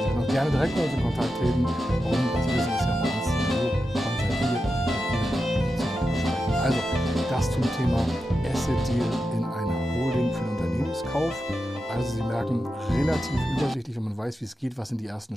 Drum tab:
SD |--ooooo-|-oo-o-oo|-oo--oo-|--oo-oo-|
BD |o---o---|o---o---|o---o---|o---o---|

SD |--o--oo-|o-ooooo-|-oo--oo-|ooo--oo-|
BD |o---o---|o---o---|o---o---|o---o---|

SD |-ooo-oo-|-oo-oooo|--------|--------|
BD |o---o---|o---o---|--------|--------|

SD |--------|--------|--oo--oo|
BD |--------|--------|o---o---|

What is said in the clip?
Sie können auch gerne direkt mit uns in Kontakt treten. Warum? Das Wissen ist ja bei uns sowieso konserviert und wir können individuelle Positionen auch besprechen. Also das zum Thema Asset Deal in einer Holding für den Unternehmenskauf. Also Sie merken, relativ übersichtlich, wenn man weiß, wie es geht, was sind die ersten